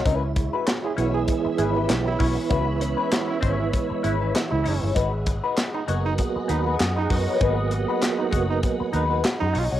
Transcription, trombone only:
X:1
M:4/4
L:1/16
Q:"Swing 16ths" 1/4=98
K:C#dor
V:1 name="Trombone"
z4 z G z G z2 G z2 E2 z | z4 z E z E z2 E z2 E3 | z4 z D z D z2 D z2 D2 z | z4 z D z D z2 D z2 D2 z |]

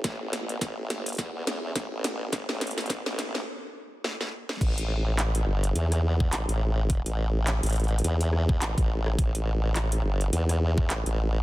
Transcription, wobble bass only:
X:1
M:4/4
L:1/16
Q:"Swing 16ths" 1/4=105
K:C
V:1 name="Wobble bass" clef=bass
A,,,6 G,,,2 E,,4 A,,, A,,,3- | A,,, A,,,4 A,,,3 z8 | A,,,6 G,,,2 E,,4 A,,, A,,,3- | A,,, A,,,4 A,,,3 E,,4 A,,, A,,,3 |
A,,,6 G,,,2 E,,4 A,,, A,,,3 |]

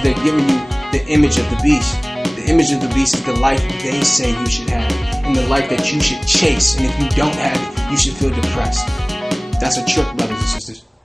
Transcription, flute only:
X:1
M:4/4
L:1/16
Q:"Swing 16ths" 1/4=136
K:G#m
V:1 name="Flute"
z12 z2 f f | z3 d z2 f4 z6 | z12 z2 f f | z3 d d z8 z3 |
z12 z2 f f | z3 d z2 f4 z6 |]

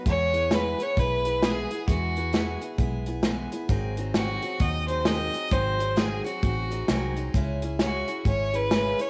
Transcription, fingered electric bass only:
X:1
M:4/4
L:1/8
Q:"Swing" 1/4=132
K:E
V:1 name="Fingered electric bass" clef=bass
E,,4 B,,,4 | E,,4 B,,,4 | G,,,4 D,,4 | G,,,4 A,,,2 ^B,,,2 |
C,,4 G,,,4 |]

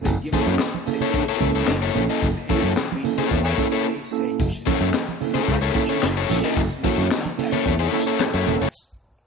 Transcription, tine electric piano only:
X:1
M:4/4
L:1/8
Q:1/4=110
K:F#mix
V:1 name="Tine electric piano"
[A,CE=A] [^A,CE=A] z [^A,CE=A] z [^A,CE=A] z [^A,CE=A] | z [A,CE=A] z [^A,CE=A] z [^A,CE=A] z [^A,CE=A] | z [A,CE=A] z [^A,CE=A] z [^A,CE=A] z [^A,CE=A] | z [A,CEF] z [A,CE=A] z [^A,CE=A] A [^A,CE=Ac] |]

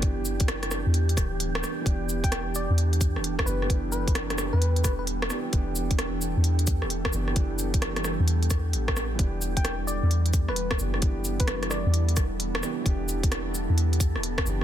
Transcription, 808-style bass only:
X:1
M:4/4
L:1/16
Q:"Swing 16ths" 1/4=131
K:Em
V:1 name="808-style bass" clef=bass
F,,,6- F,,, E,,3 D,,,4 z2 | E,,,6- E,,, E,,4 E,,,3 F,,,2- | F,,,6- F,,, E,,3 E,,,4 z2 | E,,,6- E,,, E,,4 E,,,3 F,,,2- |
F,,,6- F,,, E,,4- E,, A,,,4 | E,,,6- E,,, E,,4 E,,,3 F,,,2- | F,,,6- F,,, E,,3 E,,,4 z2 | E,,,6- E,,, E,,4 E,,,3 F,,,2 |]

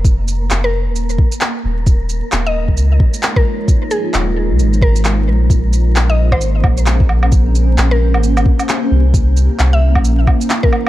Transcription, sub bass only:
X:1
M:4/4
L:1/16
Q:"Swing 16ths" 1/4=132
K:Bbdor
V:1 name="Sub bass" clef=bass
F,,,4 F,,,3 E,,,3 z4 E,,,2- | E,,,3 z E,,,3 D,,3 z6 | z4 E,,,3 D,, A,,,6 B,,,2 | B,,,6- B,,, A,,,3 B,,,6- |
B,,,4 B,,,3 A,,,3 z4 C,,2- | C,,3 z C,,3 B,,,3 z6 |]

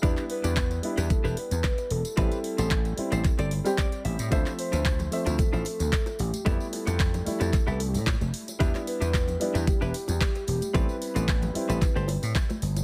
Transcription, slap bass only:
X:1
M:4/4
L:1/16
Q:"Swing 16ths" 1/4=112
K:Am
V:1 name="Slap bass" clef=bass
E,, z2 E,,3 z E,, z E,,, z E,, z2 E,,, z | A,,, z2 A,,,3 z A,,, z G,,,2 z3 A,,, A,, | D,, z2 D,,3 z D,, z A,,, z D,, z2 A,,, z | F,, z2 F,,3 z F,, z C,,2 A,,2 F,,, z2 |
E,, z2 E,,3 z E,, z E,,, z E,, z2 E,,, z | A,,, z2 A,,,3 z A,,, z G,,,2 A,, z2 G,,,2 |]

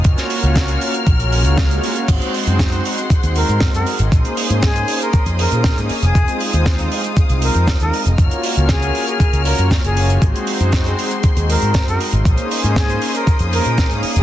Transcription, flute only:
X:1
M:4/4
L:1/16
Q:1/4=118
K:Bbm
V:1 name="Flute"
z16 | z8 z2 B3 B2 z | z4 A3 B2 z B3 z2 A- | A2 z8 B3 B2 z |
z4 A3 A3 B2 z A3 | z8 z2 B3 B2 z | z4 A3 B2 z B3 z2 A |]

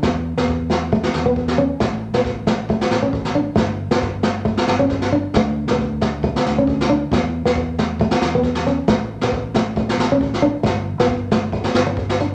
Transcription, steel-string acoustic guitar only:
X:1
M:4/4
L:1/16
Q:"Swing 16ths" 1/4=136
K:Edor
V:1 name="Steel-string acoustic guitar"
A,2 z B,2 z A,2 A,2 z B,2 z C2 | A,2 z B,2 z A,2 A,2 z C2 z D2 | A,2 z B,2 z A,2 A,2 z C2 z D2 | A,2 z B,2 z A,2 A,2 z C2 z D2 |
A,2 z B,2 z A,2 A,2 z B,2 z C2 | A,2 z B,2 z A,2 A,2 z C2 z D2 | A,2 z B,2 z A,2 A,2 z4 D2 |]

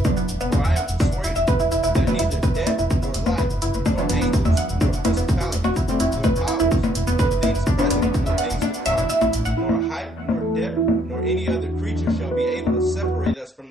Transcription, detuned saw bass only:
X:1
M:4/4
L:1/16
Q:1/4=126
K:Bphr
V:1 name="Detuned saw bass" clef=bass
z2 E,,, E,,, z E,, z E,,, z2 E,,, E,,, z E,,, E,,, E,,, | z2 E,,, D,,, z E,,, z E,,, z2 E,,, E,,, z F,,, F,,, F,,, | z2 E,,, E,,, z E,, z E,,, z2 E,,, E,,, z E,,, E,,, E,,, | z2 E,,, D,,, z E,,, z E,,, z2 E,,, E,,, z F,,, F,,, F,,, |
z2 E,,, E,,, z E,, z E,,, z2 D,,, E,,, z A,,, A,,, A,,, | z16 | z16 |]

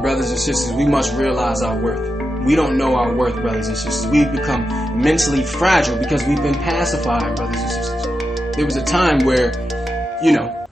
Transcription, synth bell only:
X:1
M:4/4
L:1/16
Q:1/4=90
K:Am
V:1 name="Synth bell"
A A z C z A A z C z A A z C z A | A z C z A A z C z A A z C z A A | z D z _B B z D z B B z D z B B z | D z _B B z D z B B z B B z4 |]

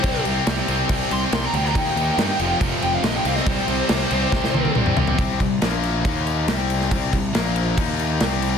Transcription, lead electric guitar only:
X:1
M:4/4
L:1/16
Q:1/4=140
K:Cm
V:1 name="Lead electric guitar"
c2 z8 c' z c' b g b | g8 z2 g f e g f e | c12 z4 | z16 |
z16 |]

